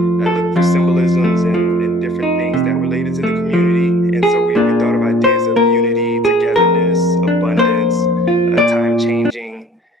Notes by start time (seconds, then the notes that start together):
Already playing: F2 F3 A3 F4
0.26 A4
0.56 F2 F4
1.24 A3
1.54 F3
2.23 D#4
2.53 C3
3.23 A3
3.53 F3
4.23 G#4
4.55 A#2 A#3 D4 F4
5.24 C5
5.56 A#3 A#4
6.25 G#4
6.56 F2 A#4
7.28 D4
7.57 A#3 C5
8.27 F4
8.57 A#2 D5
9.25 D4